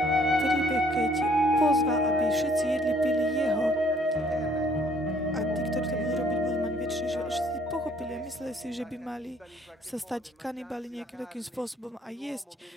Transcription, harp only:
Already playing: D#4 F4 F#4 A#4
0.02 D#2
0.30 F4
0.60 D#4
0.90 A#4
1.21 D#4
1.53 A#4
1.87 F4
2.22 A#4
2.58 D#4
2.96 A#4
3.36 F4
3.76 A#4
4.15 D#2
4.44 A#2
4.75 D#3
5.06 F#3
5.40 A#3
5.76 D#4
6.12 F4
6.48 A#4
6.86 D#5
7.25 F5
7.66 A#5

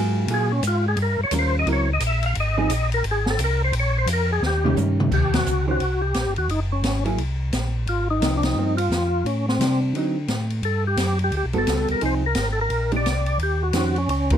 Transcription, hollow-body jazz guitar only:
Already playing: F#3 A#3 F4 G#4
0.30 F#3 A#3 F4 G#4
1.32 G3 C#4 F4 A#4
1.67 F#3 C4 E4 A#4
2.58 F3 C4 D#4 G#4
4.64 D#3 A#3 C#4 G4
5.67 D#3 C#4 G4 C5
7.05 F#3 A#3 E4 G#4
8.22 F3 A#3 C4
8.58 F3 A#3 C4
9.60 G3 C4 D4
9.95 D3 F#3 C4 D#4
11.53 G3 B3 F#4 A4
12.02 F3 C4 D#4 G#4
12.92 G#3 D4 G4
13.75 D#3 C#4 G4 C5
14.33 D#3 C#4 G4 C5

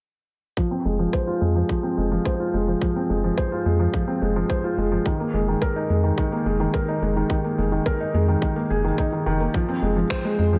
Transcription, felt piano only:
0.57 F3
0.71 C4
0.85 G#3
0.99 F3
1.13 C5
1.27 F4
1.41 G#3
1.55 F3
1.69 F3
1.83 C4
1.98 G#3
2.12 F3
2.25 C5
2.40 F4
2.54 G#3
2.68 F3
2.82 F3
2.96 C4
3.10 G#3
3.24 F3
3.38 C5
3.52 F4
3.66 G#3
3.80 F3
3.94 F3
4.08 C4
4.22 G#3
4.36 F3
4.50 C5
4.64 F4
4.78 G#3
4.92 F3
5.06 D#3
5.20 A#3
5.34 G#3
5.48 D#3
5.62 A#4
5.76 D#4
5.90 G#3
6.04 D#3
6.18 D#3
6.32 A#3
6.46 G#3
6.60 D#3
6.74 A#4
6.88 D#4
7.03 G#3
7.16 D#3
7.30 D#3
7.44 A#3
7.58 G#3
7.72 D#3
7.86 A#4
8.00 D#4
8.14 G#3
8.28 D#3
8.42 D#3
8.56 A#3
8.70 G#4
8.84 D#3
8.99 D#4
9.13 D#3
9.26 D#3
9.40 A#3
9.54 F3
9.69 C4
9.82 G#3
9.96 F3
10.10 C5
10.25 G#3
10.39 G#3
10.53 F3

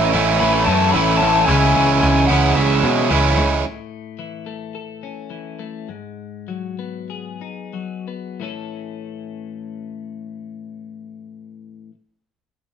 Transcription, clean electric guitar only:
Already playing: A2 E3 C#4
0.13 E3
0.42 A3
0.69 C#4
0.95 E3
1.22 C#4
1.50 C#3
1.77 E3
2.29 E3
2.57 G#3
3.10 E3
3.38 D#4
3.65 A2
4.19 E3
4.46 A3
4.75 A4
5.03 C#4
5.30 E3
5.59 A3
5.89 G#2
6.48 F#3
6.79 B3
7.10 G#4
7.41 D#4
7.73 F#3
8.08 B3
8.40 A2 E3 A3 C#4
8.44 A4

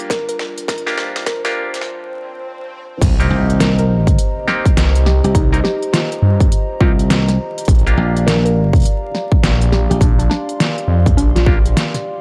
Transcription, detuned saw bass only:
3.01 C2
4.77 C2
5.35 C2
6.22 G2
7.68 A#1
9.43 A#1
10.01 A#1
10.88 F2
11.17 A#1
11.35 A#1

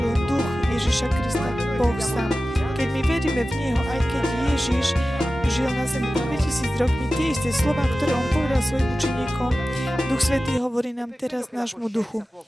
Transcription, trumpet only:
Already playing: G#4
0.87 C5
1.35 G#4
1.84 G4
2.25 G#4
2.34 G4
3.76 A#4
4.72 C#5
5.22 A#4
5.70 G4
6.16 G4
7.53 C#5
7.59 C5
8.54 G#4
9.03 G#4
9.50 C5
9.98 C5

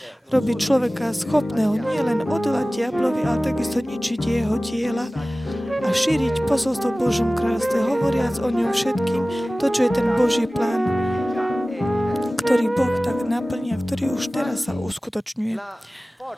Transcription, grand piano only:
0.33 G#2 D#3 G3 C4
0.38 A#4
0.85 F3 G#3 D#4 C5
1.26 G#2 D#3
1.31 C4 G4
1.37 A#4
1.94 D#3 F3 A#3 G#4
2.27 G#2
2.60 G#3 A#3 C4 G4
2.92 G#3 A#3 C4 G4
3.23 D#2 G3
3.55 G#3 A#3 C4 G4
3.87 G#3 A#3 C4 G4
4.18 D#2 G3
4.52 G#3 A#3 C4 G4
4.83 G#3 A#3 C4 G4
5.15 D#2
5.46 G#3 A#3 C4 G4
5.78 G#3 A#3 C4 G4
6.09 D#2
6.41 G#3 A#3 C4 G4
6.73 G#3 A#3 C4 G4
7.06 D#2 G3
7.38 G#3 A#3 C4 G4
7.68 G#3 A#3 C4 G4
8.01 D#2 G3
8.32 G#3 A#3 C4 G4
8.64 G#3 A#3 C4 G4
8.95 F#2 A#3
9.27 A#3 E4 F#4
9.58 A#3 E4 F#4
9.90 B1
10.22 A#3 B3 C#4 D#4
10.54 A#3 B3 C#4 D#4
10.85 F#1 A#2
11.17 A#3 B3 C#4 D#4
11.49 A#3 B3 C#4 D#4
11.80 F#1 A#2
12.13 A#3 B3 C#4 D#4
12.44 A#3 B3 C#4 D#4
12.77 F#1
13.08 A#3 B3 C#4 D#4
13.39 A#3 B3 C#4 D#4
13.71 F#1
14.02 A#3 B3 C#4 D#4
14.33 A#3 B3 C#4 D#4
14.68 F#1

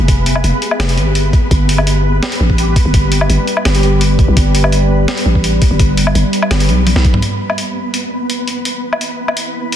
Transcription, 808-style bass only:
0.00 F1
0.44 F1
0.79 F1
0.98 G#1
1.07 G1
1.51 G1
2.40 A1
2.85 G1
3.29 G1
3.66 G1
4.28 B1
4.37 G1
5.26 A1
5.71 G1
6.15 G1
6.51 G1
6.69 B1
6.96 B1

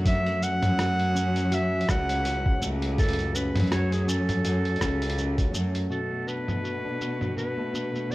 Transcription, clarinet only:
0.06 E5
0.43 F#5
1.54 E5
1.90 F#5
2.99 A4
3.35 B4
3.72 C#5
3.93 G#4
4.10 A4
5.91 A4
6.28 B4
7.37 B4
8.11 D5

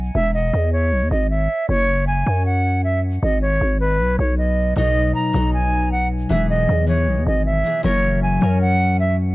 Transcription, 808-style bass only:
Already playing: B1
0.15 E1
0.53 E2
0.92 B1
1.02 E2
1.11 G#1
1.69 F#1
2.27 F#2
3.23 G#1
3.61 G#1
4.00 B1
4.19 B1
4.77 B1
5.34 B1
6.30 E1
6.69 E2
7.07 B1
7.18 E2
7.27 G#1
7.84 F#1
8.42 F#2

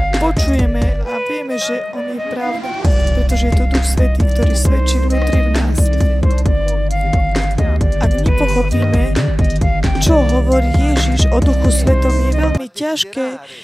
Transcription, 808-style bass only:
Already playing: G1
0.37 D2
0.59 G1
0.82 G1
2.85 C2
3.52 C2
3.98 C2
4.20 C2
4.43 C2
4.65 C2
5.33 C2
5.78 C2
6.00 C2
6.23 C2
6.46 G1
7.13 G1
7.58 D2
7.81 G1
8.03 G1
8.26 G1
8.71 G2
8.94 G1
9.16 D3
9.27 G1
9.39 G1
9.61 G1
9.84 G1
10.07 C2
10.74 C2
11.19 C2
11.42 C2
11.64 C2
11.87 C2

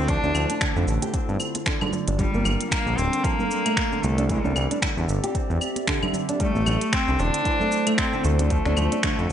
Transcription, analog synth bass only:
Already playing: D2
0.23 D2
0.35 D2
0.76 F2
0.87 A1
1.29 G2
2.08 G1
2.34 G1
2.45 G1
2.86 A#1
2.98 D1
4.03 C2
4.45 C2
4.56 C2
4.97 E2
5.08 G1
5.50 E2
6.55 A1
6.66 A1
7.08 C2
7.19 E1
8.25 D2
8.66 D2
8.77 D2
9.19 F2

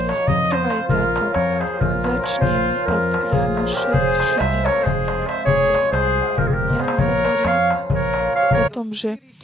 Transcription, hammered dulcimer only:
0.08 F#3 A#3 D#4 F#4
0.51 F3 A3 C4 F4
0.71 F3 A3 C4 F4
1.16 F3 A#3 C#4 F4
1.61 F3 A#3 C#4 F4
2.03 F3 A#3 C#4 F4
2.21 F3 A#3 C#4 F4
2.66 F3 A#3 C#4 F4
3.13 F3 A#3 C#4 F4
3.56 F3 A#3 C#4 F4
3.75 F3 A#3 C#4 F4
4.20 F3 G#3 C4 F4
4.65 F3 G#3 C4 F4
5.09 F3 G#3 C4 F4
5.28 F3 G#3 C4 F4
5.72 F3 G#3 C4 F4
6.18 F3 G#3 C4 F4
6.61 F3 G#3 C4 F4
6.80 F3 G#3 C4 F4
7.25 F3 A#3 C#4 F4
7.70 F3 A#3 C#4 F4
8.14 F3 A#3 C#4 F4
8.31 F3 A#3 C#4 F4

